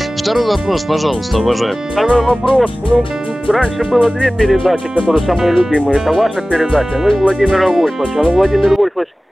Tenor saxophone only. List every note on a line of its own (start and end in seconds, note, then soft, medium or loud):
0.01 0.53 D4 medium
0.58 1.17 D4 medium
1.16 1.39 B3 medium
1.37 1.75 C4 medium
1.73 2.12 D4 medium
2.11 2.32 C#4 medium
2.31 2.68 A#3 medium
3.09 3.43 D4 medium
3.47 4.27 D4 medium
4.25 4.45 A#3 medium
4.44 4.80 C4 medium
4.81 5.22 C4 medium
5.20 5.37 D4 medium
5.38 5.73 B3 medium
5.95 6.30 A3 medium
6.33 6.54 G3 medium
6.52 7.13 B3 medium
7.11 7.48 D4 medium
7.48 7.91 D4 medium
7.89 8.28 C4 medium
8.26 8.67 D4 medium
8.65 8.76 D#4 medium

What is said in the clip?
Второй вопрос, пожалуйста, уважаемый. Второй вопрос. Ну, раньше было две передачи, которые самые любимые. Это ваша передача, ну и Владимира Вольфовича. Но Владимир Вольфович,